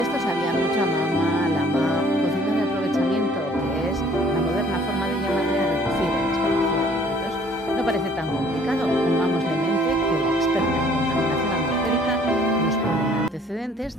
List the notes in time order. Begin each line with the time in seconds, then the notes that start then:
Already playing: C2 C4 G4 B4 E5 G5
0.53 C4 G4 A4 E5
1.12 G2 E4 G4
1.73 C4 D4 G4 E5
2.94 C4 G4 E5
3.54 D2 B3 G5
4.13 F4 G4 D5
4.71 B4
5.27 D4 F4 G4 D5
5.84 C2 E4 C5
6.43 E4 G4 B4 E5
7.05 A4
7.67 E4 G4 E5
8.28 A1 C4 A4 G5
8.88 E4 G4 E5
9.45 E4 C5
10.02 E4 G4 E5
10.58 E2 C4
11.15 B3 E4 G4 E5
11.71 D5
12.27 A3 E4 G4 C5 E5
12.82 B1 G#3 B4 E5